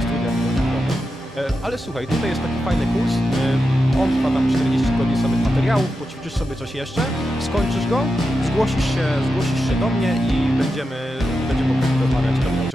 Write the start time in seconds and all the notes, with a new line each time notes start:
Already playing: A#1 A#2 A#3 C4 G4 D5
0.28 open hi-hat
0.56 C1 C2 C3, kick
0.89 snare, open hi-hat
1.49 kick, open hi-hat
2.10 D#1 D#2 D#3, snare, open hi-hat
2.70 A#1 A#2 A#3, kick, open hi-hat
3.31 C1 C2 C3, snare, open hi-hat
3.92 C1 C2 C3, kick, open hi-hat
4.54 snare, open hi-hat
4.83 A#1 A#2 A#3, kick
5.15 open hi-hat
5.44 C1 C2 C3, kick
5.75 snare, open hi-hat
6.36 kick, open hi-hat
6.96 D#1 D#2 D#3, snare, open hi-hat
7.57 A#1 A#2 A#3, kick, open hi-hat
8.18 C1 C2 C3, snare, open hi-hat
8.77 C1 C2 C3 D#5, kick, crash
9.39 snare, open hi-hat
9.69 A#1 A#2 A#3, kick
10.00 open hi-hat
10.29 C1 C2 C3, kick
10.60 snare, open hi-hat
11.19 D#1 D#2 D#3, kick, open hi-hat
11.51 C1 C2 C3, kick
11.80 C2 C3 C4, snare, open hi-hat
12.11 C1 C2 C3, kick
12.42 F1 F2 F3, kick, open hi-hat